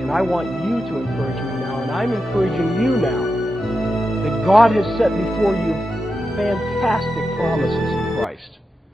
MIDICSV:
0, 0, Header, 1, 11, 480
1, 0, Start_track
1, 0, Tempo, 846262
1, 599, Time_signature, 6, 3, 24, 8
1, 4676, End_track
2, 0, Start_track
2, 0, Title_t, "Violin section"
2, 0, Program_c, 0, 48
2, 0, Note_on_c, 0, 88, 109
2, 602, Note_off_c, 0, 88, 0
2, 604, Note_on_c, 0, 91, 121
2, 1202, Note_off_c, 0, 91, 0
2, 1209, Note_on_c, 0, 88, 99
2, 1322, Note_off_c, 0, 88, 0
2, 1322, Note_on_c, 0, 90, 126
2, 2037, Note_off_c, 0, 90, 0
2, 2044, Note_on_c, 0, 88, 127
2, 2507, Note_off_c, 0, 88, 0
2, 2522, Note_on_c, 0, 86, 109
2, 2756, Note_off_c, 0, 86, 0
2, 2758, Note_on_c, 0, 88, 127
2, 3351, Note_off_c, 0, 88, 0
2, 3360, Note_on_c, 0, 90, 112
2, 3472, Note_off_c, 0, 90, 0
2, 3473, Note_on_c, 0, 91, 127
2, 3702, Note_on_c, 0, 95, 126
2, 3703, Note_off_c, 0, 91, 0
2, 4185, Note_off_c, 0, 95, 0
2, 4191, Note_on_c, 0, 93, 127
2, 4676, Note_off_c, 0, 93, 0
2, 4676, End_track
3, 0, Start_track
3, 0, Title_t, "Flute"
3, 0, Program_c, 1, 73
3, 0, Note_on_c, 1, 76, 90
3, 585, Note_off_c, 1, 76, 0
3, 599, Note_on_c, 1, 79, 99
3, 1190, Note_on_c, 1, 76, 90
3, 1198, Note_off_c, 1, 79, 0
3, 1315, Note_on_c, 1, 78, 96
3, 1323, Note_off_c, 1, 76, 0
3, 1879, Note_off_c, 1, 78, 0
3, 2024, Note_on_c, 1, 76, 106
3, 2507, Note_on_c, 1, 74, 91
3, 2516, Note_off_c, 1, 76, 0
3, 2746, Note_on_c, 1, 76, 108
3, 2755, Note_off_c, 1, 74, 0
3, 3345, Note_on_c, 1, 78, 91
3, 3353, Note_off_c, 1, 76, 0
3, 3460, Note_on_c, 1, 79, 105
3, 3469, Note_off_c, 1, 78, 0
3, 3698, Note_on_c, 1, 83, 107
3, 3706, Note_off_c, 1, 79, 0
3, 4183, Note_off_c, 1, 83, 0
3, 4190, Note_on_c, 1, 81, 114
3, 4676, Note_off_c, 1, 81, 0
3, 4676, End_track
4, 0, Start_track
4, 0, Title_t, "Oboe"
4, 0, Program_c, 2, 68
4, 0, Note_on_c, 2, 76, 94
4, 598, Note_off_c, 2, 76, 0
4, 604, Note_on_c, 2, 79, 90
4, 1197, Note_on_c, 2, 76, 85
4, 1205, Note_off_c, 2, 79, 0
4, 1318, Note_on_c, 2, 78, 93
4, 1327, Note_off_c, 2, 76, 0
4, 1881, Note_off_c, 2, 78, 0
4, 2037, Note_on_c, 2, 76, 101
4, 2522, Note_on_c, 2, 74, 93
4, 2530, Note_off_c, 2, 76, 0
4, 2748, Note_on_c, 2, 76, 108
4, 2757, Note_off_c, 2, 74, 0
4, 3354, Note_on_c, 2, 78, 96
4, 3362, Note_off_c, 2, 76, 0
4, 3463, Note_off_c, 2, 78, 0
4, 3467, Note_on_c, 2, 79, 106
4, 3698, Note_on_c, 2, 83, 120
4, 3707, Note_off_c, 2, 79, 0
4, 4183, Note_on_c, 2, 81, 115
4, 4192, Note_off_c, 2, 83, 0
4, 4676, Note_off_c, 2, 81, 0
4, 4676, End_track
5, 0, Start_track
5, 0, Title_t, "Viola section"
5, 0, Program_c, 3, 48
5, 0, Note_on_c, 3, 76, 91
5, 597, Note_on_c, 3, 74, 108
5, 599, Note_off_c, 3, 76, 0
5, 2034, Note_off_c, 3, 74, 0
5, 2041, Note_on_c, 3, 76, 121
5, 2740, Note_off_c, 3, 76, 0
5, 2748, Note_on_c, 3, 69, 104
5, 3465, Note_off_c, 3, 69, 0
5, 3465, Note_on_c, 3, 71, 114
5, 4183, Note_on_c, 3, 67, 99
5, 4185, Note_off_c, 3, 71, 0
5, 4422, Note_off_c, 3, 67, 0
5, 4431, Note_on_c, 3, 69, 95
5, 4672, Note_off_c, 3, 69, 0
5, 4676, End_track
6, 0, Start_track
6, 0, Title_t, "Violin section"
6, 0, Program_c, 4, 48
6, 0, Note_on_c, 4, 67, 62
6, 0, Note_on_c, 4, 76, 59
6, 102, Note_on_c, 4, 72, 67
6, 107, Note_on_c, 4, 64, 62
6, 109, Note_off_c, 4, 67, 0
6, 110, Note_off_c, 4, 76, 0
6, 221, Note_off_c, 4, 72, 0
6, 223, Note_off_c, 4, 64, 0
6, 232, Note_on_c, 4, 67, 63
6, 236, Note_on_c, 4, 76, 65
6, 355, Note_off_c, 4, 67, 0
6, 355, Note_on_c, 4, 64, 66
6, 357, Note_off_c, 4, 76, 0
6, 360, Note_on_c, 4, 72, 65
6, 475, Note_on_c, 4, 76, 57
6, 477, Note_off_c, 4, 64, 0
6, 477, Note_on_c, 4, 67, 59
6, 479, Note_off_c, 4, 72, 0
6, 582, Note_off_c, 4, 67, 0
6, 589, Note_on_c, 4, 67, 74
6, 591, Note_on_c, 4, 74, 72
6, 597, Note_off_c, 4, 76, 0
6, 706, Note_off_c, 4, 67, 0
6, 707, Note_off_c, 4, 74, 0
6, 721, Note_on_c, 4, 71, 64
6, 726, Note_on_c, 4, 69, 66
6, 841, Note_off_c, 4, 71, 0
6, 843, Note_on_c, 4, 74, 67
6, 844, Note_off_c, 4, 69, 0
6, 845, Note_on_c, 4, 67, 62
6, 962, Note_off_c, 4, 74, 0
6, 963, Note_off_c, 4, 67, 0
6, 965, Note_on_c, 4, 69, 67
6, 967, Note_on_c, 4, 71, 69
6, 1082, Note_off_c, 4, 69, 0
6, 1082, Note_on_c, 4, 74, 69
6, 1083, Note_off_c, 4, 71, 0
6, 1085, Note_on_c, 4, 67, 67
6, 1192, Note_off_c, 4, 74, 0
6, 1194, Note_off_c, 4, 67, 0
6, 1212, Note_on_c, 4, 71, 65
6, 1217, Note_on_c, 4, 69, 64
6, 1324, Note_off_c, 4, 71, 0
6, 1325, Note_on_c, 4, 74, 72
6, 1327, Note_off_c, 4, 69, 0
6, 1329, Note_on_c, 4, 67, 68
6, 1440, Note_off_c, 4, 74, 0
6, 1442, Note_off_c, 4, 67, 0
6, 1442, Note_on_c, 4, 71, 68
6, 1446, Note_on_c, 4, 69, 67
6, 1559, Note_off_c, 4, 71, 0
6, 1561, Note_off_c, 4, 69, 0
6, 1572, Note_on_c, 4, 67, 67
6, 1573, Note_on_c, 4, 74, 68
6, 1676, Note_off_c, 4, 67, 0
6, 1676, Note_off_c, 4, 74, 0
6, 1690, Note_on_c, 4, 69, 66
6, 1691, Note_on_c, 4, 71, 69
6, 1800, Note_on_c, 4, 74, 73
6, 1803, Note_off_c, 4, 69, 0
6, 1803, Note_off_c, 4, 71, 0
6, 1803, Note_on_c, 4, 67, 66
6, 1917, Note_off_c, 4, 74, 0
6, 1919, Note_off_c, 4, 67, 0
6, 1927, Note_on_c, 4, 71, 66
6, 1931, Note_on_c, 4, 69, 67
6, 2041, Note_off_c, 4, 71, 0
6, 2043, Note_off_c, 4, 69, 0
6, 2052, Note_on_c, 4, 71, 73
6, 2054, Note_off_c, 4, 71, 0
6, 2054, Note_on_c, 4, 71, 76
6, 2156, Note_off_c, 4, 71, 0
6, 2162, Note_on_c, 4, 69, 67
6, 2164, Note_off_c, 4, 69, 0
6, 2164, Note_on_c, 4, 69, 74
6, 2278, Note_off_c, 4, 69, 0
6, 2291, Note_on_c, 4, 71, 70
6, 2294, Note_off_c, 4, 71, 0
6, 2294, Note_on_c, 4, 71, 71
6, 2403, Note_off_c, 4, 71, 0
6, 2409, Note_on_c, 4, 69, 73
6, 2410, Note_off_c, 4, 69, 0
6, 2410, Note_on_c, 4, 69, 78
6, 2521, Note_off_c, 4, 69, 0
6, 2523, Note_on_c, 4, 71, 68
6, 2526, Note_off_c, 4, 71, 0
6, 2526, Note_on_c, 4, 71, 65
6, 2631, Note_off_c, 4, 71, 0
6, 2648, Note_on_c, 4, 69, 68
6, 2651, Note_off_c, 4, 69, 0
6, 2651, Note_on_c, 4, 69, 66
6, 2760, Note_off_c, 4, 69, 0
6, 2766, Note_on_c, 4, 71, 72
6, 2767, Note_off_c, 4, 71, 0
6, 2767, Note_on_c, 4, 71, 74
6, 2878, Note_off_c, 4, 71, 0
6, 2890, Note_on_c, 4, 69, 75
6, 2999, Note_off_c, 4, 69, 0
6, 3011, Note_on_c, 4, 71, 77
6, 3112, Note_off_c, 4, 71, 0
6, 3127, Note_on_c, 4, 69, 76
6, 3129, Note_off_c, 4, 69, 0
6, 3129, Note_on_c, 4, 69, 71
6, 3238, Note_off_c, 4, 69, 0
6, 3242, Note_on_c, 4, 71, 77
6, 3244, Note_off_c, 4, 71, 0
6, 3244, Note_on_c, 4, 71, 76
6, 3355, Note_off_c, 4, 71, 0
6, 3365, Note_on_c, 4, 69, 65
6, 3368, Note_off_c, 4, 69, 0
6, 3368, Note_on_c, 4, 69, 72
6, 3476, Note_on_c, 4, 71, 88
6, 3477, Note_off_c, 4, 69, 0
6, 3480, Note_on_c, 4, 67, 85
6, 4676, Note_off_c, 4, 67, 0
6, 4676, Note_off_c, 4, 71, 0
6, 4676, End_track
7, 0, Start_track
7, 0, Title_t, "French horn section"
7, 0, Program_c, 5, 60
7, 0, Note_on_c, 5, 64, 96
7, 586, Note_off_c, 5, 64, 0
7, 605, Note_on_c, 5, 67, 102
7, 1190, Note_off_c, 5, 67, 0
7, 1209, Note_on_c, 5, 64, 90
7, 1323, Note_off_c, 5, 64, 0
7, 1330, Note_on_c, 5, 66, 111
7, 2041, Note_off_c, 5, 66, 0
7, 2049, Note_on_c, 5, 64, 111
7, 2519, Note_off_c, 5, 64, 0
7, 2525, Note_on_c, 5, 62, 93
7, 2752, Note_on_c, 5, 64, 108
7, 2757, Note_off_c, 5, 62, 0
7, 3258, Note_off_c, 5, 64, 0
7, 3354, Note_on_c, 5, 66, 93
7, 3468, Note_off_c, 5, 66, 0
7, 3468, Note_on_c, 5, 67, 110
7, 3705, Note_off_c, 5, 67, 0
7, 3711, Note_on_c, 5, 71, 106
7, 4188, Note_on_c, 5, 69, 127
7, 4190, Note_off_c, 5, 71, 0
7, 4676, Note_off_c, 5, 69, 0
7, 4676, End_track
8, 0, Start_track
8, 0, Title_t, "Grand piano"
8, 0, Program_c, 6, 0
8, 0, Control_c, 6, 64, 127
8, 0, Note_on_c, 6, 36, 64
8, 0, Note_on_c, 6, 60, 55
8, 0, Note_on_c, 6, 64, 54
8, 0, Note_on_c, 6, 67, 58
8, 575, Note_off_c, 6, 60, 0
8, 576, Note_off_c, 6, 64, 0
8, 578, Note_off_c, 6, 67, 0
8, 595, Note_on_c, 6, 35, 70
8, 610, Control_c, 6, 64, 0
8, 611, Note_off_c, 6, 36, 0
8, 692, Control_c, 6, 64, 127
8, 1294, Note_off_c, 6, 35, 0
8, 1320, Note_on_c, 6, 57, 66
8, 1320, Note_on_c, 6, 62, 60
8, 1322, Note_on_c, 6, 71, 67
8, 2013, Note_off_c, 6, 57, 0
8, 2013, Note_off_c, 6, 62, 0
8, 2014, Note_off_c, 6, 71, 0
8, 2038, Note_on_c, 6, 33, 83
8, 2046, Control_c, 6, 64, 0
8, 2129, Control_c, 6, 64, 127
8, 2731, Note_off_c, 6, 33, 0
8, 2752, Note_on_c, 6, 64, 69
8, 2755, Note_on_c, 6, 57, 67
8, 2758, Note_on_c, 6, 71, 72
8, 3444, Note_off_c, 6, 64, 0
8, 3446, Note_off_c, 6, 57, 0
8, 3447, Note_off_c, 6, 71, 0
8, 3465, Note_on_c, 6, 40, 75
8, 3476, Control_c, 6, 64, 0
8, 3564, Control_c, 6, 64, 127
8, 4164, Note_off_c, 6, 40, 0
8, 4190, Note_on_c, 6, 55, 70
8, 4191, Note_on_c, 6, 64, 71
8, 4194, Note_on_c, 6, 71, 76
8, 4676, Note_off_c, 6, 55, 0
8, 4676, Note_off_c, 6, 64, 0
8, 4676, Note_off_c, 6, 71, 0
8, 4676, End_track
9, 0, Start_track
9, 0, Title_t, "Timpani"
9, 0, Program_c, 7, 47
9, 594, Note_on_c, 7, 47, 88
9, 1292, Note_off_c, 7, 47, 0
9, 4676, End_track
10, 0, Start_track
10, 0, Title_t, "Cello section"
10, 0, Program_c, 8, 48
10, 0, Note_on_c, 8, 48, 86
10, 509, Note_off_c, 8, 48, 0
10, 594, Note_on_c, 8, 47, 85
10, 1231, Note_off_c, 8, 47, 0
10, 1317, Note_on_c, 8, 47, 92
10, 1950, Note_off_c, 8, 47, 0
10, 2036, Note_on_c, 8, 45, 103
10, 2667, Note_off_c, 8, 45, 0
10, 2752, Note_on_c, 8, 45, 98
10, 3383, Note_off_c, 8, 45, 0
10, 3468, Note_on_c, 8, 40, 93
10, 4676, Note_off_c, 8, 40, 0
10, 4676, End_track
11, 0, Start_track
11, 0, Title_t, "Double bass section"
11, 0, Program_c, 10, 48
11, 0, Note_on_c, 10, 36, 80
11, 510, Note_off_c, 10, 36, 0
11, 596, Note_on_c, 10, 35, 90
11, 1232, Note_off_c, 10, 35, 0
11, 1319, Note_on_c, 10, 35, 96
11, 1951, Note_off_c, 10, 35, 0
11, 2032, Note_on_c, 10, 33, 93
11, 2665, Note_off_c, 10, 33, 0
11, 2748, Note_on_c, 10, 33, 99
11, 3381, Note_off_c, 10, 33, 0
11, 3461, Note_on_c, 10, 28, 88
11, 4676, Note_off_c, 10, 28, 0
11, 4676, End_track
0, 0, End_of_file